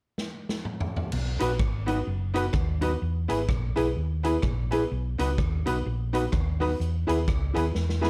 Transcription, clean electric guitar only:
0, 0, Header, 1, 3, 480
1, 0, Start_track
1, 0, Key_signature, 5, "major"
1, 0, Tempo, 473186
1, 1140, Time_signature, 4, 2, 24, 8
1, 8211, End_track
2, 0, Start_track
2, 0, Title_t, "Clean electric guitar"
2, 0, Program_c, 0, 27
2, 1425, Note_on_c, 0, 63, 80
2, 1429, Note_on_c, 0, 66, 92
2, 1435, Note_on_c, 0, 71, 91
2, 1524, Note_off_c, 0, 63, 0
2, 1526, Note_off_c, 0, 66, 0
2, 1530, Note_off_c, 0, 71, 0
2, 1906, Note_on_c, 0, 63, 82
2, 1912, Note_on_c, 0, 66, 82
2, 1918, Note_on_c, 0, 71, 89
2, 2005, Note_off_c, 0, 63, 0
2, 2008, Note_off_c, 0, 66, 0
2, 2011, Note_off_c, 0, 71, 0
2, 2376, Note_on_c, 0, 63, 83
2, 2384, Note_on_c, 0, 66, 91
2, 2386, Note_on_c, 0, 71, 99
2, 2480, Note_off_c, 0, 63, 0
2, 2484, Note_off_c, 0, 66, 0
2, 2485, Note_off_c, 0, 71, 0
2, 2852, Note_on_c, 0, 63, 88
2, 2858, Note_on_c, 0, 66, 95
2, 2869, Note_on_c, 0, 71, 97
2, 2958, Note_off_c, 0, 63, 0
2, 2961, Note_off_c, 0, 66, 0
2, 2966, Note_off_c, 0, 71, 0
2, 3332, Note_on_c, 0, 64, 78
2, 3337, Note_on_c, 0, 68, 88
2, 3343, Note_on_c, 0, 71, 92
2, 3437, Note_off_c, 0, 64, 0
2, 3440, Note_off_c, 0, 68, 0
2, 3443, Note_off_c, 0, 71, 0
2, 3812, Note_on_c, 0, 64, 84
2, 3820, Note_on_c, 0, 68, 92
2, 3830, Note_on_c, 0, 71, 103
2, 3917, Note_off_c, 0, 64, 0
2, 3921, Note_off_c, 0, 68, 0
2, 3926, Note_off_c, 0, 71, 0
2, 4307, Note_on_c, 0, 64, 76
2, 4314, Note_on_c, 0, 68, 87
2, 4322, Note_on_c, 0, 71, 91
2, 4405, Note_off_c, 0, 64, 0
2, 4408, Note_off_c, 0, 68, 0
2, 4412, Note_off_c, 0, 71, 0
2, 4795, Note_on_c, 0, 64, 90
2, 4799, Note_on_c, 0, 68, 98
2, 4809, Note_on_c, 0, 71, 93
2, 4889, Note_off_c, 0, 64, 0
2, 4891, Note_off_c, 0, 68, 0
2, 4895, Note_off_c, 0, 71, 0
2, 5265, Note_on_c, 0, 63, 84
2, 5272, Note_on_c, 0, 71, 85
2, 5273, Note_on_c, 0, 66, 89
2, 5364, Note_off_c, 0, 63, 0
2, 5367, Note_off_c, 0, 66, 0
2, 5367, Note_off_c, 0, 71, 0
2, 5738, Note_on_c, 0, 63, 75
2, 5749, Note_on_c, 0, 66, 81
2, 5753, Note_on_c, 0, 71, 86
2, 5840, Note_off_c, 0, 63, 0
2, 5845, Note_off_c, 0, 66, 0
2, 5847, Note_off_c, 0, 71, 0
2, 6218, Note_on_c, 0, 63, 78
2, 6230, Note_on_c, 0, 71, 97
2, 6231, Note_on_c, 0, 66, 98
2, 6320, Note_off_c, 0, 63, 0
2, 6326, Note_off_c, 0, 66, 0
2, 6326, Note_off_c, 0, 71, 0
2, 6695, Note_on_c, 0, 66, 92
2, 6696, Note_on_c, 0, 63, 86
2, 6708, Note_on_c, 0, 71, 106
2, 6798, Note_off_c, 0, 66, 0
2, 6799, Note_off_c, 0, 63, 0
2, 6805, Note_off_c, 0, 71, 0
2, 7170, Note_on_c, 0, 64, 93
2, 7177, Note_on_c, 0, 68, 93
2, 7183, Note_on_c, 0, 71, 92
2, 7276, Note_off_c, 0, 64, 0
2, 7279, Note_off_c, 0, 68, 0
2, 7282, Note_off_c, 0, 71, 0
2, 7644, Note_on_c, 0, 64, 85
2, 7651, Note_on_c, 0, 68, 87
2, 7659, Note_on_c, 0, 71, 85
2, 7753, Note_off_c, 0, 64, 0
2, 7756, Note_off_c, 0, 68, 0
2, 7760, Note_off_c, 0, 71, 0
2, 8128, Note_on_c, 0, 68, 85
2, 8129, Note_on_c, 0, 64, 87
2, 8137, Note_on_c, 0, 71, 89
2, 8211, Note_off_c, 0, 64, 0
2, 8211, Note_off_c, 0, 68, 0
2, 8211, Note_off_c, 0, 71, 0
2, 8211, End_track
3, 0, Start_track
3, 0, Title_t, "Muted clean electric guitar strokes"
3, 2096, Note_on_c, 9, 29, 44
3, 2198, Note_off_c, 9, 29, 0
3, 2574, Note_on_c, 9, 29, 41
3, 2676, Note_off_c, 9, 29, 0
3, 4016, Note_on_c, 9, 29, 42
3, 4118, Note_off_c, 9, 29, 0
3, 5947, Note_on_c, 9, 29, 43
3, 6049, Note_off_c, 9, 29, 0
3, 6420, Note_on_c, 9, 29, 36
3, 6521, Note_off_c, 9, 29, 0
3, 7834, Note_on_c, 9, 29, 39
3, 7935, Note_off_c, 9, 29, 0
3, 8211, End_track
0, 0, End_of_file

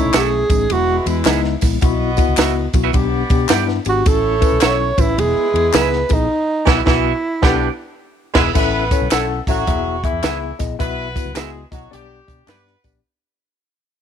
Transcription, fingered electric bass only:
0, 0, Header, 1, 3, 480
1, 0, Start_track
1, 0, Tempo, 560224
1, 1566, Time_signature, 4, 2, 24, 8
1, 12005, End_track
2, 0, Start_track
2, 0, Title_t, "Fingered electric bass"
2, 0, Program_c, 0, 33
2, 44, Note_on_c, 0, 35, 92
2, 107, Note_off_c, 0, 35, 0
2, 123, Note_on_c, 0, 35, 100
2, 359, Note_off_c, 0, 35, 0
2, 429, Note_on_c, 0, 33, 92
2, 560, Note_off_c, 0, 33, 0
2, 600, Note_on_c, 0, 28, 94
2, 837, Note_off_c, 0, 28, 0
2, 908, Note_on_c, 0, 40, 104
2, 1039, Note_off_c, 0, 40, 0
2, 1076, Note_on_c, 0, 37, 93
2, 1315, Note_off_c, 0, 37, 0
2, 1392, Note_on_c, 0, 34, 99
2, 1522, Note_off_c, 0, 34, 0
2, 1562, Note_on_c, 0, 35, 108
2, 1863, Note_off_c, 0, 35, 0
2, 1959, Note_on_c, 0, 37, 89
2, 2024, Note_off_c, 0, 37, 0
2, 2038, Note_on_c, 0, 37, 91
2, 2276, Note_off_c, 0, 37, 0
2, 2348, Note_on_c, 0, 35, 94
2, 2479, Note_off_c, 0, 35, 0
2, 2521, Note_on_c, 0, 35, 106
2, 2758, Note_off_c, 0, 35, 0
2, 2830, Note_on_c, 0, 47, 105
2, 2961, Note_off_c, 0, 47, 0
2, 3002, Note_on_c, 0, 43, 96
2, 3239, Note_off_c, 0, 43, 0
2, 3308, Note_on_c, 0, 32, 101
2, 3440, Note_off_c, 0, 32, 0
2, 3477, Note_on_c, 0, 33, 118
2, 3780, Note_off_c, 0, 33, 0
2, 3874, Note_on_c, 0, 35, 91
2, 3941, Note_off_c, 0, 35, 0
2, 3964, Note_on_c, 0, 35, 91
2, 4200, Note_off_c, 0, 35, 0
2, 4266, Note_on_c, 0, 33, 83
2, 4398, Note_off_c, 0, 33, 0
2, 4438, Note_on_c, 0, 28, 103
2, 4559, Note_off_c, 0, 28, 0
2, 4745, Note_on_c, 0, 40, 96
2, 4878, Note_off_c, 0, 40, 0
2, 4919, Note_on_c, 0, 37, 97
2, 5157, Note_off_c, 0, 37, 0
2, 5236, Note_on_c, 0, 34, 97
2, 5365, Note_off_c, 0, 34, 0
2, 5715, Note_on_c, 0, 35, 102
2, 5831, Note_off_c, 0, 35, 0
2, 5884, Note_on_c, 0, 35, 110
2, 6097, Note_off_c, 0, 35, 0
2, 6366, Note_on_c, 0, 35, 103
2, 6578, Note_off_c, 0, 35, 0
2, 7155, Note_on_c, 0, 28, 107
2, 7272, Note_off_c, 0, 28, 0
2, 7331, Note_on_c, 0, 33, 99
2, 7629, Note_off_c, 0, 33, 0
2, 7725, Note_on_c, 0, 35, 83
2, 7789, Note_off_c, 0, 35, 0
2, 7811, Note_on_c, 0, 35, 97
2, 8045, Note_off_c, 0, 35, 0
2, 8113, Note_on_c, 0, 33, 91
2, 8244, Note_off_c, 0, 33, 0
2, 8293, Note_on_c, 0, 28, 88
2, 8591, Note_off_c, 0, 28, 0
2, 8676, Note_on_c, 0, 40, 86
2, 8743, Note_off_c, 0, 40, 0
2, 8766, Note_on_c, 0, 37, 92
2, 9003, Note_off_c, 0, 37, 0
2, 9085, Note_on_c, 0, 34, 100
2, 9211, Note_off_c, 0, 34, 0
2, 9255, Note_on_c, 0, 35, 115
2, 9552, Note_off_c, 0, 35, 0
2, 9642, Note_on_c, 0, 37, 88
2, 9707, Note_off_c, 0, 37, 0
2, 10039, Note_on_c, 0, 35, 94
2, 10168, Note_off_c, 0, 35, 0
2, 10215, Note_on_c, 0, 35, 99
2, 10449, Note_off_c, 0, 35, 0
2, 10524, Note_on_c, 0, 47, 108
2, 10651, Note_off_c, 0, 47, 0
2, 10684, Note_on_c, 0, 43, 91
2, 10922, Note_off_c, 0, 43, 0
2, 11007, Note_on_c, 0, 34, 88
2, 11133, Note_off_c, 0, 34, 0
2, 12005, End_track
3, 0, Start_track
3, 0, Title_t, "Muted fingered electric bass strokes"
3, 4590, Note_on_c, 9, 29, 48
3, 4676, Note_off_c, 9, 29, 0
3, 12005, End_track
0, 0, End_of_file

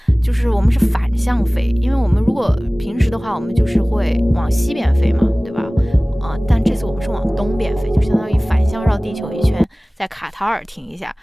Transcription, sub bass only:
0, 0, Header, 1, 2, 480
1, 0, Start_track
1, 0, Key_signature, -5, "minor"
1, 0, Tempo, 731707
1, 56, Time_signature, 4, 2, 24, 8
1, 6324, End_track
2, 0, Start_track
2, 0, Title_t, "Sub bass"
2, 0, Program_c, 0, 38
2, 55, Note_on_c, 0, 34, 87
2, 516, Note_off_c, 0, 34, 0
2, 536, Note_on_c, 0, 34, 76
2, 1476, Note_off_c, 0, 34, 0
2, 1736, Note_on_c, 0, 29, 94
2, 1855, Note_off_c, 0, 29, 0
2, 2454, Note_on_c, 0, 34, 72
2, 2915, Note_off_c, 0, 34, 0
2, 2935, Note_on_c, 0, 34, 92
2, 3055, Note_off_c, 0, 34, 0
2, 3172, Note_on_c, 0, 37, 93
2, 3389, Note_off_c, 0, 37, 0
2, 3412, Note_on_c, 0, 34, 93
2, 3533, Note_off_c, 0, 34, 0
2, 3896, Note_on_c, 0, 30, 96
2, 4356, Note_off_c, 0, 30, 0
2, 4373, Note_on_c, 0, 30, 74
2, 5315, Note_off_c, 0, 30, 0
2, 5578, Note_on_c, 0, 37, 97
2, 5696, Note_off_c, 0, 37, 0
2, 6301, Note_on_c, 0, 30, 77
2, 6324, Note_off_c, 0, 30, 0
2, 6324, End_track
0, 0, End_of_file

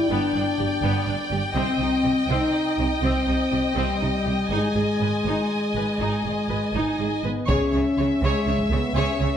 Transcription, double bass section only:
0, 0, Header, 1, 2, 480
1, 0, Start_track
1, 0, Tempo, 486224
1, 1531, Time_signature, 12, 3, 24, 8
1, 3461, Tempo, 497100
1, 7301, Tempo, 487013
1, 9159, End_track
2, 0, Start_track
2, 0, Title_t, "Double bass section"
2, 0, Program_c, 0, 48
2, 102, Note_on_c, 0, 31, 55
2, 181, Note_off_c, 0, 31, 0
2, 338, Note_on_c, 0, 31, 35
2, 417, Note_off_c, 0, 31, 0
2, 582, Note_on_c, 0, 31, 35
2, 661, Note_off_c, 0, 31, 0
2, 814, Note_on_c, 0, 31, 53
2, 893, Note_off_c, 0, 31, 0
2, 1061, Note_on_c, 0, 31, 37
2, 1140, Note_off_c, 0, 31, 0
2, 1297, Note_on_c, 0, 31, 37
2, 1376, Note_off_c, 0, 31, 0
2, 1531, Note_on_c, 0, 36, 58
2, 1610, Note_off_c, 0, 36, 0
2, 1767, Note_on_c, 0, 36, 33
2, 1846, Note_off_c, 0, 36, 0
2, 2010, Note_on_c, 0, 36, 31
2, 2089, Note_off_c, 0, 36, 0
2, 2249, Note_on_c, 0, 36, 48
2, 2328, Note_off_c, 0, 36, 0
2, 2740, Note_on_c, 0, 36, 32
2, 2819, Note_off_c, 0, 36, 0
2, 2984, Note_on_c, 0, 36, 45
2, 3063, Note_off_c, 0, 36, 0
2, 3226, Note_on_c, 0, 36, 32
2, 3305, Note_off_c, 0, 36, 0
2, 3470, Note_on_c, 0, 36, 30
2, 3547, Note_off_c, 0, 36, 0
2, 3712, Note_on_c, 0, 36, 44
2, 3789, Note_off_c, 0, 36, 0
2, 3943, Note_on_c, 0, 36, 26
2, 4021, Note_off_c, 0, 36, 0
2, 4182, Note_on_c, 0, 36, 28
2, 4259, Note_off_c, 0, 36, 0
2, 4414, Note_on_c, 0, 32, 41
2, 4491, Note_off_c, 0, 32, 0
2, 4660, Note_on_c, 0, 32, 28
2, 4737, Note_off_c, 0, 32, 0
2, 4906, Note_on_c, 0, 32, 27
2, 4983, Note_off_c, 0, 32, 0
2, 5150, Note_on_c, 0, 32, 35
2, 5227, Note_off_c, 0, 32, 0
2, 5623, Note_on_c, 0, 32, 25
2, 5701, Note_off_c, 0, 32, 0
2, 5866, Note_on_c, 0, 32, 37
2, 5944, Note_off_c, 0, 32, 0
2, 6104, Note_on_c, 0, 32, 26
2, 6182, Note_off_c, 0, 32, 0
2, 6344, Note_on_c, 0, 32, 27
2, 6422, Note_off_c, 0, 32, 0
2, 6583, Note_on_c, 0, 32, 36
2, 6660, Note_off_c, 0, 32, 0
2, 6827, Note_on_c, 0, 32, 23
2, 6904, Note_off_c, 0, 32, 0
2, 7065, Note_on_c, 0, 32, 25
2, 7143, Note_off_c, 0, 32, 0
2, 7305, Note_on_c, 0, 37, 51
2, 7384, Note_off_c, 0, 37, 0
2, 7549, Note_on_c, 0, 37, 37
2, 7627, Note_off_c, 0, 37, 0
2, 7788, Note_on_c, 0, 37, 32
2, 7867, Note_off_c, 0, 37, 0
2, 8026, Note_on_c, 0, 37, 49
2, 8105, Note_off_c, 0, 37, 0
2, 8269, Note_on_c, 0, 37, 31
2, 8348, Note_off_c, 0, 37, 0
2, 8500, Note_on_c, 0, 37, 32
2, 8579, Note_off_c, 0, 37, 0
2, 8740, Note_on_c, 0, 37, 49
2, 8819, Note_off_c, 0, 37, 0
2, 8988, Note_on_c, 0, 37, 33
2, 9066, Note_off_c, 0, 37, 0
2, 9159, End_track
0, 0, End_of_file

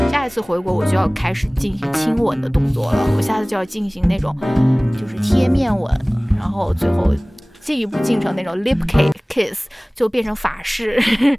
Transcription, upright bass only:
0, 0, Header, 1, 2, 480
1, 0, Start_track
1, 0, Key_signature, -3, "minor"
1, 0, Tempo, 375469
1, 58, Time_signature, 4, 2, 24, 8
1, 11662, End_track
2, 0, Start_track
2, 0, Title_t, "Upright bass"
2, 0, Program_c, 0, 32
2, 868, Note_on_c, 0, 44, 85
2, 1055, Note_off_c, 0, 44, 0
2, 1055, Note_on_c, 0, 43, 84
2, 1339, Note_off_c, 0, 43, 0
2, 1344, Note_on_c, 0, 44, 82
2, 1501, Note_off_c, 0, 44, 0
2, 1530, Note_on_c, 0, 46, 68
2, 1816, Note_off_c, 0, 46, 0
2, 1824, Note_on_c, 0, 48, 78
2, 1981, Note_off_c, 0, 48, 0
2, 2006, Note_on_c, 0, 49, 104
2, 2148, Note_off_c, 0, 49, 0
2, 2162, Note_on_c, 0, 48, 58
2, 2331, Note_off_c, 0, 48, 0
2, 2331, Note_on_c, 0, 49, 82
2, 2479, Note_off_c, 0, 49, 0
2, 2479, Note_on_c, 0, 51, 85
2, 2771, Note_off_c, 0, 51, 0
2, 2776, Note_on_c, 0, 49, 95
2, 2963, Note_off_c, 0, 49, 0
2, 2963, Note_on_c, 0, 48, 79
2, 3249, Note_off_c, 0, 48, 0
2, 3256, Note_on_c, 0, 49, 102
2, 3417, Note_off_c, 0, 49, 0
2, 3444, Note_on_c, 0, 46, 65
2, 3729, Note_off_c, 0, 46, 0
2, 3736, Note_on_c, 0, 43, 76
2, 3897, Note_off_c, 0, 43, 0
2, 3920, Note_on_c, 0, 44, 100
2, 4100, Note_off_c, 0, 44, 0
2, 5156, Note_on_c, 0, 53, 99
2, 5326, Note_off_c, 0, 53, 0
2, 5349, Note_on_c, 0, 50, 76
2, 5639, Note_off_c, 0, 50, 0
2, 5639, Note_on_c, 0, 47, 83
2, 5807, Note_off_c, 0, 47, 0
2, 5831, Note_on_c, 0, 48, 109
2, 6116, Note_off_c, 0, 48, 0
2, 6123, Note_on_c, 0, 46, 92
2, 6316, Note_off_c, 0, 46, 0
2, 6316, Note_on_c, 0, 45, 68
2, 6609, Note_off_c, 0, 45, 0
2, 6609, Note_on_c, 0, 44, 88
2, 6772, Note_off_c, 0, 44, 0
2, 6794, Note_on_c, 0, 42, 77
2, 7081, Note_off_c, 0, 42, 0
2, 7089, Note_on_c, 0, 44, 77
2, 7252, Note_off_c, 0, 44, 0
2, 7274, Note_on_c, 0, 46, 77
2, 7561, Note_off_c, 0, 46, 0
2, 7569, Note_on_c, 0, 48, 90
2, 7732, Note_off_c, 0, 48, 0
2, 7761, Note_on_c, 0, 46, 93
2, 8051, Note_off_c, 0, 46, 0
2, 8059, Note_on_c, 0, 44, 87
2, 8217, Note_off_c, 0, 44, 0
2, 8242, Note_on_c, 0, 43, 74
2, 8532, Note_off_c, 0, 43, 0
2, 8545, Note_on_c, 0, 40, 75
2, 8700, Note_off_c, 0, 40, 0
2, 8713, Note_on_c, 0, 41, 100
2, 9002, Note_off_c, 0, 41, 0
2, 9009, Note_on_c, 0, 38, 95
2, 9110, Note_off_c, 0, 38, 0
2, 11131, Note_on_c, 0, 52, 77
2, 11417, Note_off_c, 0, 52, 0
2, 11429, Note_on_c, 0, 50, 100
2, 11662, Note_off_c, 0, 50, 0
2, 11662, End_track
0, 0, End_of_file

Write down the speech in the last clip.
下一次回国我就要开始进行亲吻的动作了，我下次就要进行那种就是贴面吻，然后最后。进一步进成那种 lip kiss，就变成法式